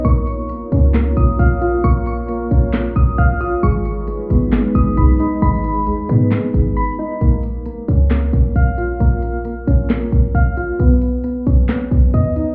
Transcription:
<<
  \new Staff \with { instrumentName = "Synth bell" } { \time 4/4 \key bes \phrygian \tempo 4 = 134 des'''4 r4. ees'''4. | des'''4 r4. ees'''8 f'''8 ees'''8 | des'''4 r4. ees'''4. | ces'''4 r2. |
r1 | r1 | r1 | }
  \new Staff \with { instrumentName = "Ambient pad" } { \time 4/4 \key bes \phrygian <bes f' des''>1~ | <bes f' des''>1 | <aes ees' ces''>1~ | <aes ees' ces''>1 |
r1 | r1 | r1 | }
  \new Staff \with { instrumentName = "Synth keys" } { \time 4/4 \key bes \phrygian bes4 bes8 des'8 bes4 f''8 f'8 | bes4 bes8 des'8 bes4 f''8 f'8 | aes4 aes8 ces'8 aes4 ces'''8 ees'8 | aes4 aes8 ces'8 aes4 ces'''8 ees'8 |
bes4 bes8 des'8 bes4 f''8 f'8 | bes4 bes8 des'8 bes4 f''8 f'8 | b4 b8 cis'8 b4 dis''8 dis'8 | }
  \new Staff \with { instrumentName = "808-style bass" } { \clef bass \time 4/4 \key bes \phrygian bes,,4 r8 des,4 bes,,8 bes,,4 | bes,,4. bes,,4 bes,,8 bes,,8 r8 | aes,,4 r8 aes,,8 r8 aes,,8 ces,8 r8 | aes,,4 ees,8 aes,4 aes,,8 r4 |
bes,,4 r8 des,4 bes,,8 bes,,4 | bes,,4. bes,,4 bes,,8 bes,,8 r8 | b,,4 r8 b,,8 r8 b,,8 dis,8 r8 | }
  \new DrumStaff \with { instrumentName = "Drums" } \drummode { \time 4/4 hh8 hh8 hh8 hh8 <hc hh sn>8 hh8 hh8 hh8 | hh8 hh8 hh8 hh8 <hc hh sn>8 hh8 hh8 hh8 | hh8 hh8 hh8 hh8 <hc hh sn>8 hh8 hh8 hh8 | hh8 hh8 hh8 hh8 <hc hh sn>8 hh8 r4 |
hh8 hh8 hh8 hh8 <hc hh sn>8 hh8 hh8 hh8 | hh8 hh8 hh8 hh8 <hc hh sn>8 hh8 hh8 hh8 | hh8 hh8 hh8 hh8 <hc hh sn>8 hh8 hh8 hh8 | }
>>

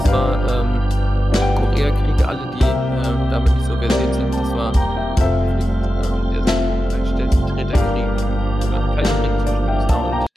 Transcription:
<<
  \new Staff \with { instrumentName = "Grand piano" } { \time 6/8 \key g \dorian \tempo 4. = 47 << { <e'' g''>16 r2 r8. | r2 a''8 <g'' bes''>16 <e'' g''>16~ | <e'' g''>16 r2 r8. | r2 d''16 <e'' g''>16 <f'' a''>16 <g'' bes''>16 | } \\ { <d' g' b' f''>4~ <d' g' b' f''>16 r16 <d' g' b' ges'' g''>4~ <d' g' b' ges'' g''>16 r16 | <c' g' bes' e''>4~ <c' g' bes' e''>16 r16 <c' g' bes' d''>4~ <c' g' bes' d''>16 r16 | <c' f' a' e''>4~ <c' f' a' e''>16 r16 <c' f' a' e''>4~ <c' f' a' e''>16 r16 | <d' g' a' bes' f''>4~ <d' g' a' bes' f''>16 r16 <d' g' a' bes' f''>4~ <d' g' a' bes' f''>16 r16 | } >> }
  \new Staff \with { instrumentName = "Grand piano" } { \clef bass \time 6/8 \key g \dorian g,4. r4. | c4. r4. | r2. | g,4. r4. | }
  \new Staff \with { instrumentName = "Tonewheel organ" } { \time 6/8 \key g \dorian <b g'>2. | <bes g'>2. | <a f'>2. | <bes g'>2. | }
  \new Staff \with { instrumentName = "Tonewheel organ" } { \time 6/8 \key g \dorian <f d'>2. | <g c'>2.~ | <g c'>2. | <f d'>2. | }
  \new Staff \with { instrumentName = "Upright bass" } { \clef bass \time 6/8 \key g \dorian g,,2~ g,,8 b,,8 | c,2~ c,8 e,,8 | f,,2~ f,,8 ges,,8 | g,,2~ g,,8 b,,8 | }
  \new DrumStaff \with { instrumentName = "Drums" } \drummode { \time 6/8 <hh bd>8 hh8 hh8 <hh sn>8 hh8 <hh bd>8 | <hh bd>8 hh8 <hh bd>8 <hh sn>8 hh8 <hh bd>8 | <hh bd>8 hh8 hh8 <hh sn>8 hh8 <hh bd>8 | <hh bd>8 hh8 hh8 <hh sn>8 hh8 <hh bd>8 | }
>>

